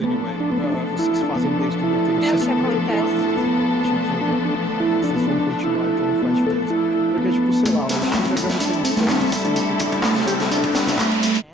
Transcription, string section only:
\new Staff \with { instrumentName = "String section" } { \time 4/4 \key a \minor \tempo 4 = 126 <f a b d' a'>1~ | <f a b d' a'>1~ | <f a b d' a'>1~ | <f a b d' a'>1 |
<g a c' e' a'>1~ | <g a c' e' a'>1 | }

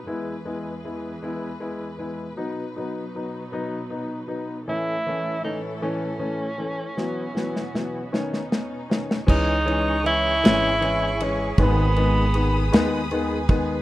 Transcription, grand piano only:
\new Staff \with { instrumentName = "Grand piano" } { \time 6/8 \key b \mixolydian \tempo 4. = 52 <gis b e'>8 <gis b e'>8 <gis b e'>8 <gis b e'>8 <gis b e'>8 <gis b e'>8 | <fis b dis'>8 <fis b dis'>8 <fis b dis'>8 <fis b dis'>8 <b dis'>8 <fis b dis'>8 | <e a cis'>8 <e a cis'>8 <e a cis'>8 <e a cis'>8 <e a cis'>8 <e a cis'>8 | <e fis b>8 <e fis b>8 <e fis b>8 <dis b cis'>8 <b cis'>8 <dis b cis'>8 |
<e gis cis'>8 <e gis cis'>8 <e gis cis'>8 <e gis cis'>8 <e gis cis'>8 <e gis cis'>8 | <dis gis b>8 <dis gis b>8 <dis gis b>8 <dis gis b>8 <dis gis b>8 <dis gis b>8 | }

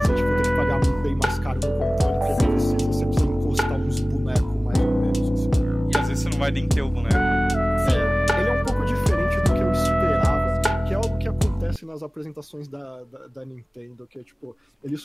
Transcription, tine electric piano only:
\new Staff \with { instrumentName = "Tine electric piano" } { \time 6/8 \key e \minor \tempo 4. = 51 << { r2 <a' d''>16 <b' e''>16 <b' fis''>16 <d'' g''>16~ | <d'' g''>16 r2 r8. | r2. | r2. |
r2. | } \\ { <g b d' fis' b'>2. | <bes c' d' f' a'>2. | <g c' d' e' b'>2. | <g b d' fis' a'>2. |
<g b d' fis' b'>2. | } >> }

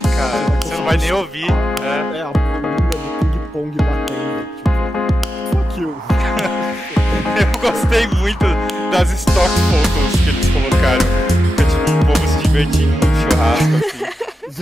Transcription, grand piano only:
\new Staff \with { instrumentName = "Grand piano" } { \time 4/4 \key f \minor \tempo 4 = 104 <aes c' f' aes'>8 <aes c' f' aes'>4. r8 <aes c' f' aes'>4 r8 | <bes des' ees' aes'>8 <bes des' ees' aes'>4. r8 <bes des' ees' aes'>4 r8 | <aes c' f' aes'>8 <aes c' f' aes'>4. r8 <aes c' f' aes'>4 r8 | <aes c' ees' aes'>8 <aes c' ees' aes'>4. r8 <aes c' ees' aes'>4 r8 |
<aes c' f' aes' c''>4. r4 <aes c' f' aes' c''>4 r8 | <bes des' ees' aes' bes'>4. r4 <bes des' ees' aes' bes'>4 r8 | }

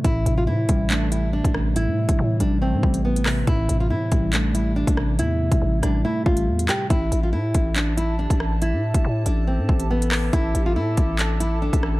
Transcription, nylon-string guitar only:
\new Staff \with { instrumentName = "Nylon-string guitar" } { \time 4/4 \key a \minor \tempo 4 = 140 e'8. f'16 e'4 d'8 e'8 d'4 | e'4. d'8 c'4 b4 | e'8. f'16 e'4 d'8 e'8 d'4 | e'4. d'8 e'8 f'4 g'8 |
e'8. f'16 e'4 d'8 e'8 d'4 | e'4. d'8 c'4 b4 | e'8. f'16 e'4 d'8 e'8 d'4 | }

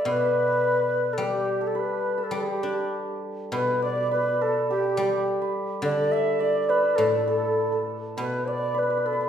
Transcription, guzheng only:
\new Staff \with { instrumentName = "Guzheng" } { \clef bass \time 2/4 \tempo 4 = 104 b,2 | g2 | g8 d'4. | b,2~ |
b,8 g4. | d2 | a,2 | b,2 | }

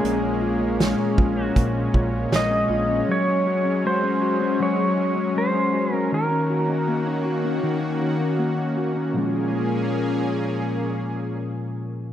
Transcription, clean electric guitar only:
\new Staff \with { instrumentName = "Clean electric guitar" } { \time 4/4 \key bes \minor \tempo 4 = 79 <bes, aes des' f'>16 des'16 f'16 des'16 aes16 des'16 f'16 des'16 bes,16 des'16 f'16 des'16 aes16 des'16 f'16 des'16 | ges16 des'16 ges'16 des'16 aes16 des'16 ges'16 des'16 ges16 des'16 ges'16 des'16 aes16 des'16 ges'16 des'16 | ees16 des'16 ges'16 des'16 bes16 des'16 ges'16 des'16 ees16 des'16 ges'16 des'16 bes16 des'16 ges'16 des'16 | <bes, f aes des' f'>1 | }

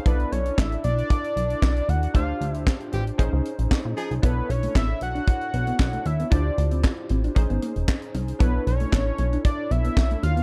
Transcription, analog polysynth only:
\new Staff \with { instrumentName = "Analog polysynth" } { \time 4/4 \key b \dorian \tempo 4 = 115 << { <bis' eis''>16 r2. r8. | r1 | r1 | r1 |
r1 | } \\ { <d' e' a' d''>1 | <d' f' g' c''>2 <cis' dis' gis' bis'>2 | <d' e' a' cis''>1 | <e' f' g' c''>2 <cis' dis' gis' bis'>2 |
<d' e' a' cis''>1 | } >> }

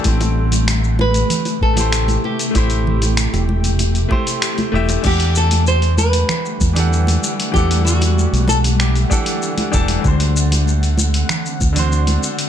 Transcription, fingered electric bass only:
\new Staff \with { instrumentName = "Fingered electric bass" } { \clef bass \time 4/4 \key e \minor \tempo 4 = 96 a,,2 r8 a,,4 r8 | a,,4~ a,,16 e,,4~ e,,16 r4 e,,16 r16 | e,2 r8 e,4 r8 | e,4~ e,16 b,,4~ b,,16 r4 e,,16 r16 |
d,2 r8 d,4 r8 | }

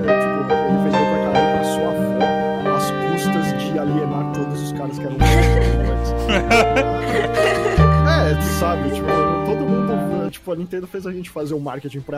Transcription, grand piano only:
\new Staff \with { instrumentName = "Grand piano" } { \time 6/8 \key d \phrygian \tempo 4. = 47 << { ees''8 g''8 a''8 g''4 g''8 | d''2~ d''8 r8 | g''4. f''4 ees''8 | d''4. d''4 r8 | } \\ { g'8 bes'8 c''8 bes'4 bes'8 | g'4. r4. | bes'4. a'4 g'8 | g'4. g'4 r8 | } >> }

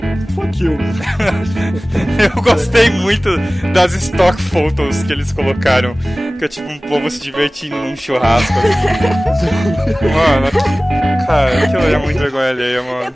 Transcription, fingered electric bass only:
\new Staff \with { instrumentName = "Fingered electric bass" } { \clef bass \time 4/4 \key fis \minor \tempo 4 = 117 fis,,8 fis,16 fis,16 cis,8 fis,8 fis,,8 fis,16 fis,16 fis,8 e,,8 | fis,,8 fis,16 fis,16 b,,8 fis,8 fis,,8 fis,16 fis,16 fis,8 e,,8 | fis,,8 fis,16 fis,16 cis,8 fis,8 fis,,8 fis,16 fis,16 fis,8 e,,8 | r1 |
fis,,8 fis,16 fis,16 fis,,8 fis,8 cis,8 fis,8 fis,,8 e,,8 | fis,,8 fis,16 fis,16 fis,,8 fis,8 b,,8 fis,8 fis,,8 e,,8 | }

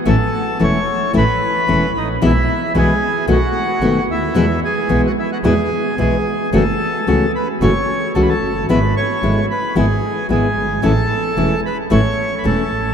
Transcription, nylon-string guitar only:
\new Staff \with { instrumentName = "Nylon-string guitar" } { \time 4/4 \key e \major \tempo 4 = 111 <e a cis' e'>8 r8 <e a cis' e'>8 r8 <e a cis' e'>8 r8 <e a cis' e'>8 r8 | <b, e gis b e'>8 r8 <b, e gis b e'>8 r8 <b, dis a b fis'>8 r8 <b, dis a b fis'>8 r8 | <b, e gis b e'>8 r8 <b, e gis b e'>8 r8 <b, e gis b e'>8 r8 <b, e gis b e'>8 r8 | <cis e a cis' fis'>8 r8 <cis e a cis' fis'>8 r8 <cis e a cis' fis'>8 r8 <cis e a cis' fis'>8 r8 |
<gis b e'>8 r8 <gis b e'>8 r8 <gis b e'>8 r8 <gis b e'>8 r8 | <e a cis' e'>8 r8 <e a cis' e'>8 r8 <e a cis' e'>8 r8 <e a cis' e'>8 r8 | }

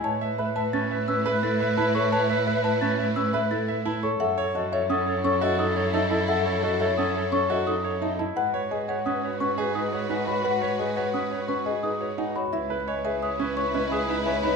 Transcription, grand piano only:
\new Staff \with { instrumentName = "Grand piano" } { \time 6/4 \key cis \minor \tempo 4 = 173 cis''8 e''8 b'8 e''8 cis'8 e''8 cis'8 b'8 e'8 e''8 e'8 a'8 | cis''8 e''8 b'8 e''8 cis'8 e''8 cis'8 b'8 e'8 e''8 e'8 a'8 | a'8 cis''8 fis'8 cis''8 cis'8 cis''8 cis'8 fis'8 dis'8 cis''8 dis'8 e'8 | a'8 cis''8 fis'8 cis''8 cis'8 cis''8 cis'8 fis'8 dis'8 cis''8 dis'8 e'8 |
b'8 cis''8 gis'8 cis''8 cis'8 cis''8 cis'8 gis'8 dis'8 cis''8 dis'8 fis'8 | b'8 cis''8 gis'8 cis''8 cis'8 cis''8 cis'8 gis'8 dis'8 cis''8 dis'8 fis'8 | e'8 b'8 cis''8 gis'8 cis''8 cis'8 cis''8 cis'8 gis'8 dis'8 cis''8 dis'8 | }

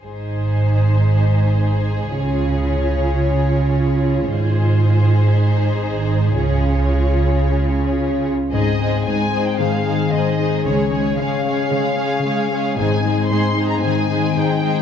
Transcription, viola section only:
\new Staff \with { instrumentName = "Viola section" } { \time 4/4 \key aes \major \tempo 4 = 113 ees'1 | f'1~ | f'2 ees'2 | f'2.~ f'8 r8 |
<aes ees'>8 <aes ees'>8 <aes ees'>8 <aes ees'>8 <aes ees'>8 <aes ees'>8 <aes ees'>8 <aes ees'>8 | <aes des'>8 <aes des'>8 <aes des'>8 <aes des'>8 <aes des'>8 <aes des'>8 <aes des'>8 <aes des'>8 | <aes ees'>8 <aes ees'>8 <aes ees'>8 <aes ees'>8 <aes ees'>8 <aes ees'>8 <aes ees'>8 <aes ees'>8 | }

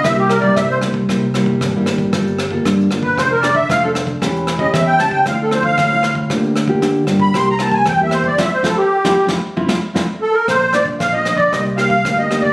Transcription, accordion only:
\new Staff \with { instrumentName = "Accordion" } { \time 4/4 \key f \major \tempo 4 = 115 e''16 g'16 bes'16 d''16 e''16 c''16 r2 r8 | r4. r16 b'16 c''16 bes'16 d''16 e''16 f''16 a'16 r8 | r8. ees''16 e''16 g''16 a''16 g''16 f''16 a'16 c''16 f''4 r16 | r4. r16 b''16 c'''16 bes''16 a''16 aes''16 g''16 e''16 c''16 d''16 |
e''16 c''16 a'16 g'4 r4. r16 a'16 bes'16 | \key bes \major c''8 d''8 f''16 ees''8 d''16 ees''8 f''8. ees''8 d''16 | }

